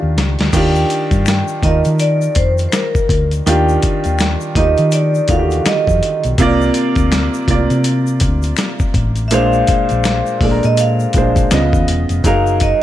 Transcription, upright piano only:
0.00 0.53 D#3 medium
0.00 0.54 D4 medium
0.00 0.55 F4 medium
0.00 0.30 G4 medium
0.00 0.55 A#4 medium
0.53 1.38 D#3 medium
0.53 1.38 D4 medium
0.53 1.39 F4 medium
0.53 1.40 G4 loud
1.63 2.73 D#3 medium
1.63 2.74 D#4 medium
1.63 2.75 F4 medium
1.63 2.75 A#4 medium
3.46 4.31 D#3 medium
3.46 4.31 D4 medium
3.46 4.32 F4 medium
3.46 4.32 G4 medium
4.57 5.15 D#3 medium
4.57 5.16 D#4 medium
4.57 5.16 F4 medium
4.57 5.16 G4 medium
5.29 6.14 D3 medium
5.29 6.14 D#3 medium
5.29 6.15 F4 medium
5.29 5.38 F#4 medium
5.39 6.19 G4 medium
6.39 7.24 C3 loud
6.39 7.24 A#3 loud
6.39 7.24 F4 loud
6.39 7.25 D5 loud
7.48 8.58 C3 medium
7.48 8.59 A#3 medium
7.48 8.60 F4 medium
7.48 8.60 D5 medium
9.31 10.16 A#2 medium
9.31 10.16 G#3 medium
9.31 10.17 D4 medium
9.31 10.17 C5 loud
10.41 11.00 A#2 medium
10.41 11.01 G#3 medium
10.41 11.01 D4 medium
10.41 10.51 A4 medium
10.51 11.05 A#4 medium
11.15 11.51 A#2 medium
11.15 11.51 G#3 medium
11.15 11.52 D4 medium
11.15 11.52 C5 medium
11.51 12.13 C#3 medium
11.51 12.13 B3 medium
11.51 12.13 F4 medium
11.51 12.14 D#5 medium
12.24 12.83 F#3 medium
12.24 12.83 D#4 medium
12.24 12.83 G#4 medium
12.24 12.83 A#4 loud

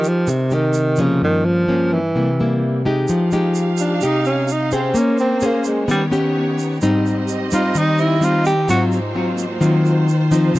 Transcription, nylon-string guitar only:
0.00 0.25 F3 medium
0.00 0.47 G#3 soft
0.00 0.47 D#4 medium
0.00 0.47 G4 medium
0.27 1.18 C3 medium
0.51 0.94 G#3 medium
0.51 0.94 D#4 medium
0.51 0.94 G4 medium
0.98 1.64 F3 medium
0.98 1.64 A#3 medium
0.98 1.64 C#4 medium
1.22 2.12 G2 medium
1.68 1.99 F3 soft
1.68 1.99 A#3 medium
1.68 1.99 C#4 medium
2.15 3.06 C3 medium
2.15 2.28 G3 soft
2.15 2.29 A#3 medium
2.15 2.29 E4 medium
2.40 2.82 G3 medium
2.40 2.82 A#3 medium
2.40 2.82 E4 medium
2.85 3.31 G#3 medium
2.85 3.32 D#4 medium
2.85 3.32 G4 medium
3.09 4.00 F3 medium
3.33 3.98 G#3 medium
3.33 3.98 D#4 medium
3.33 3.98 G4 medium
4.02 4.93 C3 medium
4.02 4.48 G#3 medium
4.02 4.48 D#4 medium
4.02 4.48 G4 medium
4.72 5.38 C#4 medium
4.72 5.38 G#4 medium
4.72 5.38 C5 medium
4.94 5.85 A#3 medium
5.42 5.86 C#4 medium
5.42 5.87 G#4 medium
5.42 5.87 C5 medium
5.88 6.79 D#3 medium
5.88 6.02 B3 medium
5.88 6.02 C#4 medium
5.88 6.02 G4 medium
6.11 6.78 B3 medium
6.11 6.78 C#4 medium
6.11 6.78 G4 medium
6.82 7.73 G#2 medium
6.82 7.48 G3 medium
6.82 7.48 C4 medium
6.82 7.48 D#4 medium
7.52 8.18 G3 medium
7.52 8.18 C4 medium
7.52 8.19 D#4 medium
7.75 8.66 D#3 medium
8.21 8.53 G3 medium
8.21 8.53 C4 soft
8.21 8.53 D#4 medium
8.68 9.59 G#2 medium
8.68 8.98 F#3 medium
8.68 8.99 C4 medium
8.68 8.99 F4 medium
9.15 9.45 F#3 medium
9.15 9.45 C4 medium
9.15 9.46 F4 medium
9.60 10.52 D#3 medium
9.60 10.07 F#3 medium
9.60 10.08 C4 medium
9.60 10.08 F4 medium
10.31 10.59 F3 medium
10.31 10.59 C4 medium
10.31 10.59 D#4 medium
10.55 10.59 C#3 medium

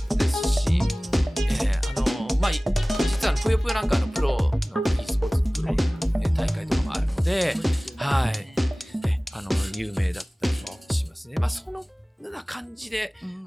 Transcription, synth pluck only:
0.34 0.38 G#4 loud
0.80 0.83 A#4 medium
1.37 1.42 G#4 loud
1.83 1.86 A#4 medium
2.43 2.47 G#4 loud
2.76 2.79 F#4 medium
2.90 2.92 D#5 loud
2.99 3.05 G#4 loud
3.23 3.28 G#4 medium
3.36 3.38 G#4 medium
3.69 3.75 G#4 loud
4.16 4.19 A#4 medium
4.76 4.80 G#4 loud
5.22 5.25 A#4 medium

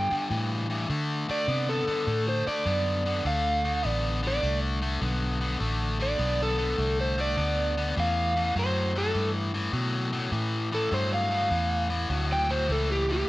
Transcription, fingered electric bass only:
0.11 muted fingered electric bass stroke soft
0.30 0.88 A2 medium
0.90 1.27 D3 medium
1.29 muted fingered electric bass stroke soft
1.48 1.85 C3 medium
1.88 muted fingered electric bass stroke soft
2.07 2.44 A2 medium
2.47 muted fingered electric bass stroke soft
2.66 3.23 F#2 medium
3.25 3.82 D2 medium
3.85 4.42 A1 medium
4.43 5.00 C2 medium
5.02 5.59 B1 medium
5.61 6.18 A1 medium
6.19 6.77 B1 medium
6.78 7.36 C2 medium
7.37 7.95 D2 medium
7.97 8.54 E2 medium
8.56 9.13 F#2 medium
9.15 9.72 G2 medium
9.73 10.31 B2 medium
10.32 10.90 A2 medium
10.92 11.49 G2 medium
11.51 12.08 E2 medium
12.10 12.67 D2 medium
12.69 13.26 C#2 medium

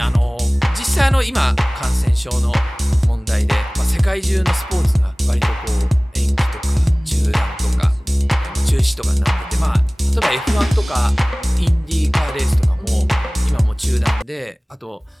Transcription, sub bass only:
0.00 0.10 B1 loud
0.39 0.58 C#2 medium
0.87 1.06 C#2 medium
1.35 1.54 C#2 loud
1.83 2.02 B1 loud
2.31 2.50 C#2 medium
2.79 2.98 C#2 medium
3.27 3.46 C#2 loud
3.75 3.94 B1 loud
4.23 4.42 C#2 medium
4.71 4.90 C#2 medium
5.19 5.38 C#2 loud
5.67 5.86 B1 loud
6.15 6.34 C#2 medium
6.63 6.82 C#2 medium
7.11 7.30 C#2 loud
7.59 7.78 B1 loud
8.07 8.26 C#2 medium
8.55 8.74 C#2 medium
9.03 9.22 C#2 loud
9.51 9.70 B1 loud
9.99 10.18 C#2 medium
10.47 10.66 C#2 medium
10.95 11.14 C#2 loud
11.43 11.62 B1 loud
11.91 12.10 C#2 medium
12.39 12.58 C#2 medium
12.87 13.06 C#2 loud
13.35 13.54 B1 loud
13.83 14.02 C#2 medium

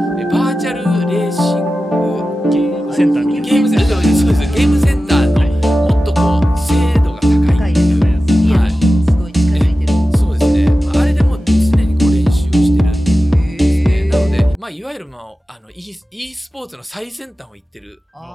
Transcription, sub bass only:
3.77 4.14 D2 medium
4.18 4.53 D2 medium
4.57 4.94 D2 loud
5.10 5.47 D2 loud
5.50 5.86 D2 medium
5.89 6.27 D2 loud
6.30 6.66 D2 medium
6.69 7.06 D2 loud
7.22 7.59 D2 loud
7.63 7.99 D2 medium
8.43 8.78 D2 medium
8.81 9.19 D2 loud
9.34 9.72 D2 loud
9.75 10.11 D2 medium
10.55 10.91 D2 medium
10.94 11.31 D2 loud
11.47 11.84 D2 loud
11.88 12.23 D2 loud
12.27 12.64 D2 medium
12.67 13.03 D2 medium
13.06 13.43 D2 loud
13.59 13.96 D2 loud
14.00 14.36 D2 medium

